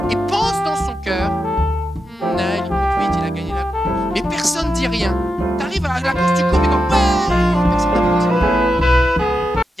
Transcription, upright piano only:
Already playing: A3 C4 D4 F4
1.06 G3 A3 C#4 E4
2.21 F3 A3 C4 E4
2.97 G3 A#3 D4 E4
3.86 G3 A3 C4 E4
5.01 G3 A3 C4 E4
5.40 G3 A3 C4 F4
6.52 G3 A3 C4 D4 F4
6.91 G3 A3 C4 D4 F4
7.92 G#3 A#3 C4 D4 F4
8.41 A3 B3 C#4 E4 G#4

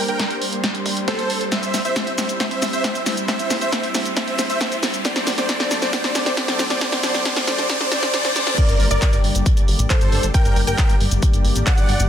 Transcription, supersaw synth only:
0.08 A#4 G5
1.08 A4 C5
1.52 C5 E5
1.85 C5 E5
2.40 C5 E5
2.73 C5 E5
3.28 C5 E5
3.61 C5 E5
4.17 C5 E5
4.50 C5 E5
5.05 C5 D5
5.38 C5 D5
5.49 C5 D5
5.82 C5 D5
5.93 C5 D5
6.26 C5 D5
6.37 C5 D5
6.70 C5 D5
6.81 C5 D5
7.03 C5 D5
7.25 C5 D5
7.47 C5 D5
7.70 C5 D5
7.92 C5 D5
8.14 C5 D5
8.36 C5 D5
8.58 A#4 D5
8.91 A#4 D5
9.90 A4 C5
10.34 A#4 G5
10.67 A#4 G5
11.67 D5 F#5

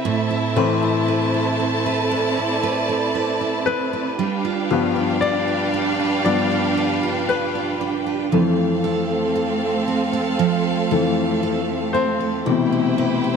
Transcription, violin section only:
0.05 E4 C5 A5
4.19 D4 B4 G5
8.33 C4 A4 F5
12.46 E4 C5 G5

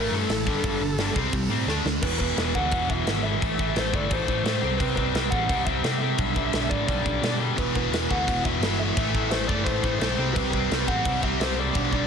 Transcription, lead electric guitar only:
Already playing: A#4
0.16 A4
2.02 B4
2.19 B4
2.55 F#5
2.90 E5
3.23 E5
3.76 C5
3.95 D5
4.13 C5
4.45 C5
4.78 B4
4.96 B4
5.30 F#5
5.65 E5
5.99 E5
6.70 D5
6.87 D5
7.59 B4
7.76 B4
8.11 F#5
8.45 E5
8.80 E5
9.31 C5
9.47 D5
9.64 C5
9.99 C5
10.34 B4
10.51 B4
10.88 F#5
11.23 E5
11.40 C5
11.59 D5
11.93 D5

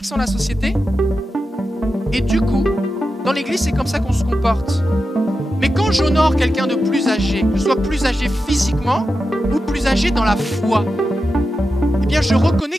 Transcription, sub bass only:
0.16 G1
0.28 G1
0.87 C2
1.11 G1
1.82 G1
2.06 G1
2.18 G1
3.61 D2
3.73 C2
3.97 C2
4.09 C2
4.68 F2
4.92 C2
5.63 D2
5.87 D2
5.99 D2
7.18 A1
7.42 C2
7.54 G1
7.78 G1
7.89 G1
8.49 C2
8.73 G1
9.44 G1
9.68 G1
9.80 G1
11.23 D2
11.35 C2
11.59 C2
11.70 C2
12.30 F2
12.54 C2

